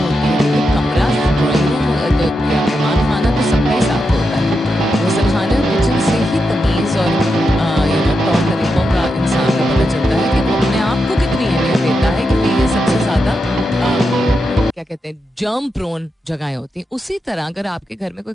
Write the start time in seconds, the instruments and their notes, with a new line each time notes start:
Already playing: overdriven electric guitar A3 D4 F#4
0.10 picked electric bass D2, overdriven electric guitar D3 A3 D4, crash
0.14 overdriven electric guitar F#4
0.23 overdriven electric guitar D3 A3 D4 F#4
0.29 overdriven electric guitar A3
0.39 overdriven electric guitar D3 A3 D4 F#4, picked electric bass D3, muted overdriven electric guitar stroke, snare, crash
0.53 overdriven electric guitar D3 A3 D4 F#4
0.68 picked electric bass D2, overdriven electric guitar D3 A3, kick, crash
0.72 overdriven electric guitar D4 F#4
0.82 overdriven electric guitar D4 F#4
0.86 overdriven electric guitar A3
0.95 picked electric bass B2, muted overdriven electric guitar stroke, kick, crash
1.09 overdriven electric guitar D3 A3 D4 F#4
1.15 overdriven electric guitar A3 D4
1.25 picked electric bass D2, overdriven electric guitar D3 A3 D4, kick, crash
1.29 overdriven electric guitar F#4
1.37 overdriven electric guitar D3 A3 D4 F#4
1.51 picked electric bass D2, overdriven electric guitar D3 A3 D4, snare, crash
1.56 overdriven electric guitar F#4
1.66 overdriven electric guitar D4 F#4, muted overdriven electric guitar stroke
1.71 overdriven electric guitar A3
1.80 picked electric bass D2, crash
1.95 overdriven electric guitar A3 D4 F#4
2.09 picked electric bass D2, overdriven electric guitar D3 A3 D4 F#4, kick, crash
2.23 muted overdriven electric guitar stroke
2.37 picked electric bass D2, overdriven electric guitar D3 A3 D4 F#4, crash
2.50 overdriven electric guitar D3 A3 D4 F#4
2.54 overdriven electric guitar A3
2.64 overdriven electric guitar D3 A3 D4 F#4, picked electric bass D3, muted overdriven electric guitar stroke, snare, crash
2.80 overdriven electric guitar D3 A3 D4 F#4
2.95 picked electric bass D2, overdriven electric guitar D3 A3 D4 F#4, kick, crash
3.08 overdriven electric guitar A3 D4 F#4
3.23 picked electric bass B2, muted overdriven electric guitar stroke, kick, crash
3.37 overdriven electric guitar D3 A3 D4 F#4
3.52 picked electric bass D2, overdriven electric guitar D3 A3 D4 F#4, kick, crash
3.66 overdriven electric guitar D3 A3 D4 F#4
3.80 picked electric bass B1, overdriven electric guitar D3 A3 D4 F#4, snare, crash
3.95 overdriven electric guitar A3 D4 F#4, muted overdriven electric guitar stroke
4.08 picked electric bass A1, overdriven electric guitar A2 E3 G3 C#4, kick, crash
4.12 overdriven electric guitar E4
4.22 overdriven electric guitar G3 C#4 E4
4.36 picked electric bass A1, overdriven electric guitar A2 E3 G3 C#4, crash
4.40 overdriven electric guitar E4
4.52 muted overdriven electric guitar stroke
4.65 picked electric bass A1, overdriven electric guitar E3 G3 C#4, crash
4.69 overdriven electric guitar E4
4.79 overdriven electric guitar E3 G3 C#4 E4 G4
4.92 picked electric bass A2, overdriven electric guitar A2 E3, muted overdriven electric guitar stroke, snare, crash
4.96 overdriven electric guitar G3 C#4 E4
5.07 overdriven electric guitar E3 G3 C#4 G4
5.22 picked electric bass A1, overdriven electric guitar E3 G3 C#4, kick, crash
5.27 overdriven electric guitar E4
5.37 overdriven electric guitar G3 C#4 E4
5.50 picked electric bass G2, muted overdriven electric guitar stroke, kick, crash
5.63 overdriven electric guitar E3 G3 C#4 E4 G4
5.68 overdriven electric guitar G3 C#4
5.78 picked electric bass A1, overdriven electric guitar E3 G3 C#4, kick, crash
5.83 overdriven electric guitar E4
5.91 overdriven electric guitar E3 G3 C#4 E4 G4
5.96 overdriven electric guitar G3 C#4
6.07 picked electric bass A1, overdriven electric guitar A2 E3, snare, crash
6.11 overdriven electric guitar G3 C#4 E4
6.21 overdriven electric guitar C#4 E4, muted overdriven electric guitar stroke
6.26 overdriven electric guitar G3
6.34 picked electric bass A1, crash
6.50 overdriven electric guitar G3 C#4 E4
6.64 picked electric bass A1, overdriven electric guitar A2 E3 G3 C#4, kick, crash
6.68 overdriven electric guitar E4
6.78 muted overdriven electric guitar stroke
6.92 picked electric bass A1, overdriven electric guitar E3 G3 C#4, crash
6.96 overdriven electric guitar E4
7.07 overdriven electric guitar E3 G3 C#4 E4 G4
7.19 picked electric bass A2, overdriven electric guitar A2 E3, muted overdriven electric guitar stroke, snare, crash
7.23 overdriven electric guitar G3 C#4 E4
7.34 overdriven electric guitar E3 G3 C#4 G4
7.48 picked electric bass A1, overdriven electric guitar E3 G3, kick, crash
7.53 overdriven electric guitar C#4 E4
7.64 overdriven electric guitar G3 C#4 E4
7.77 picked electric bass G2, muted overdriven electric guitar stroke, kick, crash
7.91 overdriven electric guitar E3 G3 C#4 E4 G4
8.05 picked electric bass A1, overdriven electric guitar E3 G3 C#4, kick, crash
8.09 overdriven electric guitar E4
8.19 overdriven electric guitar E3 G3 C#4 E4 G4
8.32 picked electric bass A1, overdriven electric guitar A2 E3, snare, crash
8.37 overdriven electric guitar G3 C#4 E4
8.47 overdriven electric guitar C#4 E4, muted overdriven electric guitar stroke
8.53 overdriven electric guitar G3
8.62 picked electric bass A1, snare
8.76 overdriven electric guitar G3 C#4 E4, floor tom
8.90 picked electric bass C2, overdriven electric guitar C3 G3 C4 E4, kick, crash
9.03 muted overdriven electric guitar stroke
9.17 picked electric bass C2, overdriven electric guitar C3 G3 C4 E4, crash
9.32 overdriven electric guitar E3 G3 C4 E4 G4
9.44 overdriven electric guitar C3 G3 C4 E4, picked electric bass C3, muted overdriven electric guitar stroke, crash
9.49 snare
9.61 overdriven electric guitar E3 G3 C4 G4
9.75 picked electric bass C2, overdriven electric guitar C3 G3 C4 E4, kick, crash
9.89 overdriven electric guitar G3 C4 E4
10.04 picked electric bass A2, muted overdriven electric guitar stroke, kick, crash
10.17 overdriven electric guitar E3 G3 C4 E4 G4
10.32 picked electric bass C2, overdriven electric guitar C3 G3 C4 E4, kick, crash
10.45 overdriven electric guitar E3 G3 C4 E4 G4
10.59 picked electric bass C2, overdriven electric guitar C3 G3 C4 E4, snare, crash
10.74 overdriven electric guitar G3 C4 E4, muted overdriven electric guitar stroke
10.87 picked electric bass C2, crash
11.03 overdriven electric guitar G3 C4 E4
11.17 picked electric bass C2, overdriven electric guitar C3 G3 C4 E4, kick, crash
11.32 muted overdriven electric guitar stroke
11.45 picked electric bass C2, overdriven electric guitar C3 G3 C4, crash
11.49 overdriven electric guitar E4
11.57 overdriven electric guitar E3 G3 C4 E4 G4
11.62 overdriven electric guitar G3 C4
11.72 picked electric bass C3, overdriven electric guitar C3 G3 C4 E4, muted overdriven electric guitar stroke, snare, crash
11.87 overdriven electric guitar E3 G3 C4 G4
12.02 picked electric bass C2, overdriven electric guitar C3 G3 C4 E4, kick, crash
12.16 overdriven electric guitar G3 C4 E4
12.30 picked electric bass A2, muted overdriven electric guitar stroke, kick, crash
12.44 overdriven electric guitar E3 G3 C4 E4 G4
12.58 picked electric bass C2, overdriven electric guitar C3 G3 C4 E4, kick, crash
12.72 overdriven electric guitar E3 G3 C4 E4 G4
12.76 overdriven electric guitar G3
12.86 picked electric bass A#1, overdriven electric guitar C3 G3 C4 E4, snare, crash
13.00 overdriven electric guitar C4 E4, muted overdriven electric guitar stroke
13.05 overdriven electric guitar G3
13.15 picked electric bass B1, overdriven electric guitar B2 G3 B3 D4, kick, crash
13.28 overdriven electric guitar G3 B3 D4
13.43 picked electric bass B1, overdriven electric guitar B2 G3 B3 D4, crash
13.58 muted overdriven electric guitar stroke
13.70 picked electric bass B1, overdriven electric guitar B2 G3 B3 D4, crash
13.84 overdriven electric guitar G3 B3 D4 G4 B4
13.98 overdriven electric guitar B2 G3 B3 D4, picked electric bass B2, muted overdriven electric guitar stroke, snare, crash
14.13 overdriven electric guitar B3 D4 G4 B4
14.28 picked electric bass B1, overdriven electric guitar B2 G3 B3 D4, kick, crash
14.42 overdriven electric guitar G3 B3 D4
14.57 picked electric bass A2, muted overdriven electric guitar stroke, kick, crash